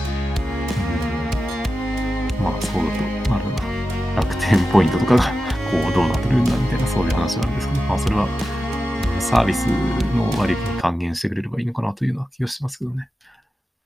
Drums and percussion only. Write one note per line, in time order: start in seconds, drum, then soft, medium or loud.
0.05 ride soft
0.36 kick medium
0.36 ride medium
0.68 snare loud
0.68 ride medium
1.02 ride soft
1.32 kick medium
1.32 ride medium
1.65 kick loud
1.65 ride medium
1.97 ride soft
2.30 kick medium
2.30 ride medium
2.61 snare loud
2.61 ride medium
2.95 ride soft
3.25 kick medium
3.25 ride soft
3.57 kick loud
3.57 ride medium
3.90 ride soft
4.22 kick medium
4.22 ride medium
4.54 snare loud
4.54 ride medium
4.88 ride soft
5.17 kick medium
5.17 ride soft
5.50 kick loud
5.50 ride medium
5.82 ride soft
6.14 kick medium
6.14 ride medium
6.46 snare loud
6.46 ride medium
6.79 ride soft
7.10 kick medium
7.10 ride medium
7.43 kick loud
7.43 ride medium
7.75 ride soft
8.07 kick medium
8.07 ride medium
8.39 snare loud
8.39 ride medium
8.73 ride soft
9.03 kick medium
9.03 ride medium
9.36 kick loud
9.36 ride medium
9.68 ride soft
10.00 kick loud
10.00 ride medium
10.32 snare loud
10.32 ride medium
10.66 ride soft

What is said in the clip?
うん。まあ、そうだと、あれだな。楽天ポイントとかが、 こう、どうなってるんだみたいな、そういう話はあるんですけど、まあ、それは、サービスの割引に還元してくれればいいのかなというような気がしますけどね。